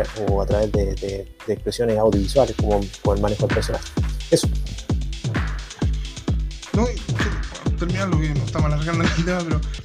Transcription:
0.05 open hi-hat medium
0.16 closed hi-hat medium
0.28 kick loud
0.28 closed hi-hat medium
0.51 kick medium
0.51 open hi-hat loud
0.63 closed hi-hat medium
0.74 kick loud
0.74 closed hi-hat medium
0.97 open hi-hat medium
1.09 closed hi-hat medium
2.12 kick loud
2.12 closed hi-hat loud
2.12 crash loud
2.12 shaker medium
2.24 closed hi-hat medium
2.24 shaker soft
2.36 open hi-hat loud
2.47 closed hi-hat medium
2.47 shaker medium
2.59 kick loud
2.59 closed hi-hat loud
2.59 shaker medium
2.70 closed hi-hat medium
2.70 shaker soft
2.82 open hi-hat medium
2.93 closed hi-hat medium
2.93 shaker medium
3.05 kick loud
3.05 closed hi-hat loud
3.05 shaker medium
3.17 closed hi-hat medium
3.17 shaker soft
3.28 open hi-hat loud
3.40 closed hi-hat medium
3.40 mid tom medium
3.40 shaker medium
3.51 kick loud
3.51 clap loud
3.51 closed hi-hat loud
3.51 shaker soft
3.63 closed hi-hat medium
3.63 shaker soft
3.74 open hi-hat medium
3.86 closed hi-hat medium
3.86 shaker medium
3.97 kick loud
3.97 closed hi-hat loud
3.97 shaker medium
4.09 closed hi-hat medium
4.09 shaker soft
4.20 open hi-hat loud
4.32 closed hi-hat medium
4.32 shaker medium
4.43 kick loud
4.43 closed hi-hat loud
4.43 shaker soft
4.55 closed hi-hat medium
4.55 shaker soft
4.66 open hi-hat loud
4.78 closed hi-hat medium
4.78 shaker medium
4.89 kick loud
4.89 closed hi-hat loud
4.89 shaker medium
5.01 closed hi-hat medium
5.01 shaker soft
5.12 open hi-hat loud
5.24 closed hi-hat medium
5.24 mid tom medium
5.24 shaker medium
5.36 kick loud
5.36 clap loud
5.36 closed hi-hat loud
5.36 shaker medium
5.47 closed hi-hat medium
5.47 shaker soft
5.59 open hi-hat loud
5.70 closed hi-hat medium
5.70 shaker medium
5.82 kick loud
5.82 closed hi-hat loud
5.82 shaker medium
5.93 closed hi-hat medium
5.93 shaker soft
6.05 open hi-hat loud
6.17 closed hi-hat medium
6.17 shaker medium
6.28 kick loud
6.28 closed hi-hat loud
6.28 shaker medium
6.40 closed hi-hat medium
6.40 shaker soft
6.51 open hi-hat loud
6.63 closed hi-hat medium
6.63 shaker medium
6.74 kick loud
6.74 closed hi-hat loud
6.74 shaker medium
6.86 closed hi-hat medium
6.86 shaker soft
6.97 open hi-hat loud
7.09 closed hi-hat medium
7.09 mid tom medium
7.09 shaker medium
7.20 kick loud
7.20 clap loud
7.20 closed hi-hat medium
7.20 shaker medium
7.32 closed hi-hat medium
7.32 shaker soft
7.43 open hi-hat loud
7.55 closed hi-hat medium
7.55 shaker medium
7.66 kick loud
7.66 closed hi-hat loud
7.66 shaker medium
7.78 closed hi-hat medium
7.78 shaker soft
7.89 mid tom medium
7.89 open hi-hat loud
8.01 closed hi-hat medium
8.01 shaker medium
8.13 kick loud
8.13 closed hi-hat medium
8.13 shaker medium
8.24 closed hi-hat medium
8.24 shaker soft
8.36 mid tom medium
8.36 open hi-hat loud
8.47 closed hi-hat medium
8.47 shaker medium
8.59 kick loud
8.59 closed hi-hat medium
8.59 shaker medium
8.70 closed hi-hat medium
8.70 shaker soft
8.82 open hi-hat loud
8.93 closed hi-hat medium
8.93 mid tom loud
8.93 shaker medium
9.05 kick loud
9.05 clap loud
9.05 closed hi-hat medium
9.05 shaker medium
9.17 closed hi-hat medium
9.17 shaker soft
9.28 open hi-hat loud
9.40 closed hi-hat medium
9.40 shaker medium
9.51 kick loud
9.51 closed hi-hat medium
9.51 shaker medium
9.63 closed hi-hat soft
9.63 shaker soft
9.74 open hi-hat loud

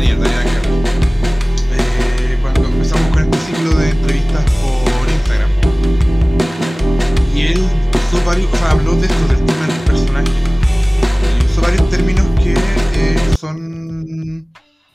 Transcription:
0.00 0.60 E1 loud
0.00 0.06 E3 medium
0.00 0.07 B3 medium
0.00 0.08 D4 medium
0.00 0.09 G4 loud
0.06 0.59 E3 medium
0.06 0.59 B3 medium
0.06 0.60 D4 medium
0.06 0.60 G4 medium
0.06 kick medium
0.25 snare loud
0.25 ride medium
0.46 snare medium
0.63 3.29 E1 medium
0.63 0.78 E3 medium
0.63 0.79 B3 medium
0.63 0.79 D4 medium
0.63 0.79 G4 medium
0.63 ride medium
0.84 snare soft
1.02 kick loud
1.02 ride medium
1.23 snare soft
1.41 ride medium
1.79 snare loud
1.79 ride medium
1.99 snare soft
2.18 ride medium
2.55 3.09 E3 medium
2.55 3.09 B3 medium
2.55 3.10 D4 medium
2.55 3.10 G4 medium
2.55 kick loud
2.55 ride medium
2.94 snare soft
2.94 ride medium
3.14 3.67 E3 medium
3.14 3.67 B3 medium
3.14 3.67 D4 medium
3.14 3.68 G4 medium
3.14 kick medium
3.33 snare loud
3.33 ride medium
3.53 snare soft
3.71 5.21 E1 medium
3.71 3.86 E3 medium
3.71 3.86 B3 medium
3.71 3.87 D4 medium
3.71 3.87 G4 medium
3.71 kick medium
3.71 ride medium
3.91 ride soft
4.08 ride medium
4.29 ride soft
4.47 kick medium
4.47 open hi-hat medium
4.68 ride soft
4.86 snare loud
4.86 ride medium
5.07 snare soft
5.25 6.37 G1 medium
5.25 ride medium
5.63 6.17 E3 medium
5.63 6.17 B3 medium
5.63 6.18 D4 medium
5.63 6.18 G4 loud
5.63 kick medium
5.63 ride medium
5.83 ride soft
6.01 kick medium
6.01 ride medium
6.21 6.74 E3 medium
6.21 6.75 B3 medium
6.21 6.75 D4 medium
6.21 6.75 G4 medium
6.21 kick medium
6.39 snare loud
6.39 ride medium
6.61 snare medium
6.78 9.45 E1 medium
6.78 6.94 E3 medium
6.78 6.94 B3 medium
6.78 6.94 D4 medium
6.78 6.95 G4 medium
6.78 ride medium
6.99 snare soft
7.16 kick loud
7.16 ride medium
7.56 ride medium
7.93 snare loud
7.93 ride medium
8.15 snare soft
8.33 ride medium
8.53 snare medium
8.71 9.25 E3 medium
8.71 9.25 B3 medium
8.71 9.25 D4 medium
8.71 9.26 G4 loud
8.71 kick loud
8.71 ride medium
9.09 snare medium
9.09 ride medium
9.29 9.82 E3 medium
9.29 9.82 B3 medium
9.29 9.83 D4 medium
9.29 9.83 G4 medium
9.29 kick medium
9.48 snare loud
9.48 ride medium
9.68 snare medium
9.86 10.65 E1 medium
9.86 10.01 E3 medium
9.86 10.02 B3 medium
9.86 10.02 D4 medium
9.86 10.02 G4 medium
9.86 kick medium
9.86 ride medium
10.07 ride soft
10.26 ride medium
10.45 ride soft
10.63 11.75 G1 medium
10.63 kick medium
10.63 open hi-hat medium
10.83 ride soft
11.03 snare medium
11.03 ride medium
11.22 snare soft
11.40 kick loud
11.40 ride medium
11.62 snare soft
11.78 12.91 E1 medium
11.78 12.32 E3 medium
11.78 12.33 B3 medium
11.78 12.33 D4 medium
11.78 12.33 G4 loud
11.78 kick loud
11.78 ride medium
11.99 ride soft
12.17 kick medium
12.17 ride medium
12.37 12.90 E3 medium
12.37 12.90 B3 medium
12.37 12.90 D4 medium
12.37 12.91 G4 medium
12.37 kick medium
12.56 snare loud
12.56 ride medium
12.76 snare medium
12.94 13.36 E1 medium
12.94 13.09 E3 medium
12.94 13.09 B3 medium
12.94 13.10 D4 medium
12.94 13.10 G4 loud
12.94 ride medium
13.16 snare soft
13.32 kick loud

